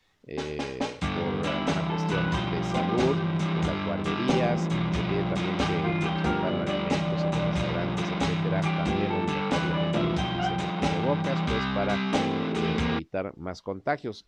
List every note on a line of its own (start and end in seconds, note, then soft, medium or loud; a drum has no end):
0.38 snare medium
0.59 snare medium
0.81 snare medium
1.01 1.44 G1 medium
1.01 1.40 G2 medium
1.01 1.40 D3 medium
1.01 kick medium
1.01 closed hi-hat medium
1.43 1.65 G2 medium
1.43 1.65 D3 medium
1.43 snare soft
1.43 closed hi-hat medium
1.47 1.89 E4 medium
1.67 1.95 D2 medium
1.67 2.05 G2 medium
1.67 2.05 E3 medium
1.67 snare loud
1.67 closed hi-hat medium
1.90 2.11 A4 medium
2.08 2.24 B1 medium
2.08 2.30 G2 medium
2.08 2.31 E3 medium
2.08 2.32 B4 medium
2.08 closed hi-hat medium
2.32 2.74 B1 loud
2.32 2.70 G2 medium
2.32 2.71 F3 medium
2.32 4.25 G4 medium
2.32 kick loud
2.32 snare soft
2.32 closed hi-hat medium
2.73 2.96 G2 medium
2.73 3.58 F3 medium
2.73 2.96 F3 medium
2.73 3.58 A3 medium
2.73 3.58 B3 medium
2.73 3.58 D4 medium
2.73 3.58 G4 medium
2.73 closed hi-hat medium
2.98 3.40 G1 medium
2.98 3.36 G2 medium
2.98 3.36 E3 medium
2.98 kick medium
2.98 snare loud
2.98 closed hi-hat medium
3.39 3.61 G2 medium
3.39 3.61 E3 medium
3.39 closed hi-hat medium
3.62 4.05 G1 medium
3.62 4.01 G2 medium
3.62 4.02 D3 medium
3.62 kick medium
3.62 closed hi-hat medium
4.04 4.27 G2 medium
4.04 4.27 D3 medium
4.04 closed hi-hat medium
4.28 4.55 D2 medium
4.28 4.66 G2 medium
4.28 4.67 E3 medium
4.28 5.28 F3 medium
4.28 5.28 A3 medium
4.28 5.28 B3 medium
4.28 5.28 D4 medium
4.28 5.28 G4 medium
4.28 snare loud
4.28 closed hi-hat medium
4.70 4.85 B1 medium
4.70 4.92 G2 medium
4.70 4.92 E3 medium
4.70 closed hi-hat medium
4.94 5.36 B1 medium
4.94 5.32 G2 medium
4.94 5.32 F3 medium
4.94 kick loud
4.94 closed hi-hat medium
5.35 5.57 G2 medium
5.35 5.57 F3 medium
5.35 snare soft
5.35 closed hi-hat medium
5.59 6.01 G1 medium
5.59 5.97 G2 medium
5.59 5.97 E3 loud
5.59 5.82 G4 medium
5.59 kick medium
5.59 snare loud
5.59 closed hi-hat medium
5.84 6.04 F4 medium
6.01 6.23 G2 medium
6.01 6.23 E3 medium
6.01 closed hi-hat medium
6.06 6.25 G4 medium
6.24 6.66 G1 loud
6.24 6.62 G2 medium
6.24 6.63 D3 medium
6.24 8.06 F3 medium
6.24 8.06 A3 medium
6.24 8.06 B3 medium
6.24 8.06 D4 medium
6.24 8.07 G4 medium
6.24 6.47 A#4 medium
6.24 kick loud
6.24 closed hi-hat medium
6.47 6.68 D5 medium
6.67 6.88 G2 medium
6.67 6.88 D3 medium
6.67 7.96 D5 medium
6.67 closed hi-hat medium
6.90 7.17 D2 medium
6.90 7.28 G2 medium
6.90 7.28 E3 medium
6.90 snare loud
6.90 closed hi-hat medium
7.32 7.47 B1 medium
7.32 7.53 G2 medium
7.32 7.53 E3 medium
7.32 snare soft
7.32 closed hi-hat medium
7.55 7.97 B1 loud
7.55 7.93 G2 medium
7.55 7.93 F3 medium
7.55 kick loud
7.55 snare soft
7.55 closed hi-hat medium
7.97 8.18 G2 medium
7.97 8.19 F3 medium
7.97 closed hi-hat medium
8.20 8.63 G1 medium
8.20 8.59 G2 medium
8.20 8.59 E3 medium
8.20 kick medium
8.20 snare loud
8.20 closed hi-hat medium
8.62 8.84 G2 medium
8.62 8.84 E3 medium
8.62 9.07 G4 loud
8.62 closed hi-hat medium
8.85 9.28 G1 medium
8.85 9.23 G2 medium
8.85 9.24 D3 medium
8.85 9.24 F3 medium
8.85 9.24 A3 medium
8.85 9.24 B3 medium
8.85 9.24 D4 medium
8.85 9.24 G4 medium
8.85 kick medium
8.85 closed hi-hat medium
9.10 9.51 A4 medium
9.27 9.49 G2 medium
9.27 9.49 D3 medium
9.27 closed hi-hat medium
9.51 9.78 D2 medium
9.51 9.89 G2 medium
9.51 9.89 E3 loud
9.51 9.74 B4 medium
9.51 snare loud
9.51 closed hi-hat medium
9.74 9.95 D5 medium
9.93 10.08 B1 medium
9.93 10.15 G2 medium
9.93 10.15 E3 medium
9.93 10.14 F3 medium
9.93 10.15 A3 medium
9.93 10.15 B3 medium
9.93 10.15 D4 medium
9.93 10.15 F4 medium
9.93 10.17 E5 medium
9.93 closed hi-hat medium
10.16 10.59 B1 loud
10.16 10.54 G2 medium
10.16 10.55 F3 medium
10.16 10.38 G5 medium
10.16 kick loud
10.16 snare soft
10.16 closed hi-hat medium
10.40 12.31 G5 medium
10.58 10.80 G2 medium
10.58 10.80 F3 medium
10.58 snare soft
10.58 closed hi-hat medium
10.82 11.24 G1 medium
10.82 11.20 G2 medium
10.82 11.20 E3 medium
10.82 kick medium
10.82 snare loud
10.82 closed hi-hat medium
11.24 11.45 G2 medium
11.24 11.46 E3 medium
11.24 closed hi-hat medium
11.47 11.89 C2 loud
11.47 11.85 C3 medium
11.47 11.85 G3 medium
11.47 kick medium
11.47 closed hi-hat medium
11.89 12.10 C3 medium
11.89 12.11 G3 medium
11.89 closed hi-hat medium
12.13 12.40 G2 medium
12.13 12.51 C3 medium
12.13 12.99 E3 medium
12.13 12.51 A3 medium
12.13 12.99 A#3 medium
12.13 12.99 C4 medium
12.13 12.99 D4 medium
12.13 12.99 G4 medium
12.13 snare loud
12.13 closed hi-hat medium
12.55 12.70 E2 medium
12.55 12.76 C3 medium
12.55 12.76 A3 medium
12.55 snare soft
12.55 closed hi-hat medium
12.78 12.99 E2 medium
12.78 12.99 C3 medium
12.78 12.99 A#3 medium
12.78 kick loud
12.78 closed hi-hat medium